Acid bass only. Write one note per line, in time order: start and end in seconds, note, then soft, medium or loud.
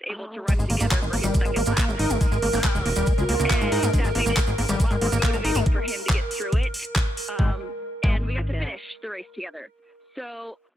0.48 0.54 G#3 medium
0.59 0.65 G#3 medium
0.70 0.76 A#3 medium
0.81 0.86 A#3 medium
0.91 0.95 G#3 medium
1.02 1.06 G#3 medium
1.13 1.16 A#3 medium
1.24 1.36 G3 medium
1.35 1.40 G#3 medium
1.45 1.51 G#3 medium
1.56 1.62 A#3 medium
1.67 1.73 A#3 medium
1.78 1.90 A#3 medium
1.88 1.92 G#3 medium
1.99 2.12 D#4 loud
2.10 2.19 G#3 medium
2.21 2.27 G#3 medium
2.32 2.37 G#3 medium
2.42 2.48 A#3 medium
2.53 2.59 A#3 medium
2.64 2.67 G#3 medium
2.75 2.78 G#3 medium
2.86 2.89 A#3 medium
2.96 3.09 G3 medium
3.07 3.13 G#3 medium
3.18 3.24 G#3 medium
3.29 3.35 A#3 medium
3.40 3.45 A#3 medium
3.50 3.63 A#3 medium
3.61 3.65 G#3 medium
3.72 3.84 D#4 loud
3.83 3.91 G#3 medium
3.93 3.99 G#3 medium
4.04 4.10 G#3 medium
4.15 4.21 A#3 medium
4.26 4.32 A#3 medium
4.37 4.40 G#3 medium
4.47 4.51 G#3 medium
4.58 4.62 A#3 medium
4.69 4.81 G3 medium
4.80 4.86 G#3 medium
4.91 4.96 G#3 medium
5.01 5.07 A#3 medium
5.12 5.18 A#3 medium
5.23 5.35 A#3 medium
5.34 5.37 G#3 medium
5.45 5.57 D#4 loud
5.55 5.64 G#3 medium
7.39 7.51 G#3 medium
8.04 8.16 G#3 medium